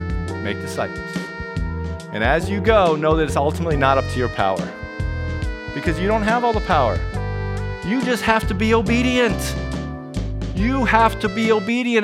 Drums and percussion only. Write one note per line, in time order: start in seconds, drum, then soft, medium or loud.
0.10 kick medium
0.10 closed hi-hat soft
0.28 closed hi-hat medium
0.71 closed hi-hat medium
0.96 closed hi-hat soft
1.14 snare loud
1.14 closed hi-hat medium
1.57 kick loud
1.57 closed hi-hat medium
1.84 snare soft
2.00 closed hi-hat medium
2.25 kick loud
2.42 closed hi-hat medium
2.67 kick medium
2.67 closed hi-hat soft
2.86 snare loud
2.86 closed hi-hat loud
3.11 kick medium
3.29 closed hi-hat medium
3.54 closed hi-hat soft
3.71 kick loud
3.71 closed hi-hat medium
4.14 closed hi-hat medium
4.39 closed hi-hat soft
4.57 snare loud
4.57 closed hi-hat medium
5.00 kick loud
5.00 closed hi-hat medium
5.28 snare soft
5.42 kick loud
5.42 closed hi-hat medium
5.86 kick medium
5.86 closed hi-hat medium
6.11 closed hi-hat soft
6.28 snare loud
6.28 closed hi-hat medium
6.54 kick loud
6.70 closed hi-hat medium
6.96 kick medium
6.96 closed hi-hat soft
7.14 closed hi-hat medium
7.57 closed hi-hat medium
7.82 closed hi-hat soft
8.00 snare loud
8.00 closed hi-hat medium
8.43 kick medium
8.43 snare soft
8.43 closed hi-hat medium
8.69 snare soft
8.69 closed hi-hat soft
8.86 snare medium
8.86 closed hi-hat medium
9.29 snare medium
9.29 closed hi-hat medium
9.56 snare medium
9.72 snare medium
9.72 closed hi-hat medium
10.14 snare loud
10.14 closed hi-hat medium
10.42 snare medium
10.57 kick medium
10.57 closed hi-hat medium
11.00 closed hi-hat medium
11.25 closed hi-hat soft
11.42 snare loud
11.42 closed hi-hat medium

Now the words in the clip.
make disciples. And as you go, know that it's ultimately not up to your power. Because you don't have all the power. You just have to be obedient. You have to be obedient.